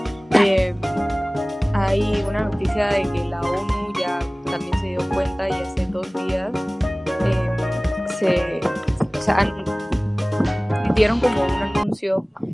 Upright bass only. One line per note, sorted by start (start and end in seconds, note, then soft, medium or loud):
0.00 0.41 D#3 medium
0.58 0.91 G#1 medium
0.97 1.51 D#2 medium
1.62 2.49 G#1 medium
2.65 2.98 C#2 medium
3.04 3.59 G#1 medium
3.69 4.56 C#3 medium
4.73 5.06 F#2 medium
5.12 5.66 C#2 medium
5.77 6.65 F#3 medium
6.81 7.14 D#2 medium
7.21 7.75 A#1 medium
7.85 8.72 D#3 medium
8.88 9.22 G#1 medium
9.27 9.82 D#2 medium
9.92 10.80 G#2 medium
10.96 11.08 C#2 medium
11.10 11.32 C#2 medium
11.36 11.83 C#2 medium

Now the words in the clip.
Eh, hay una noticia de que la ONU ya también se dio cuenta y hace dos días em, se, o sea, dieron como un anuncio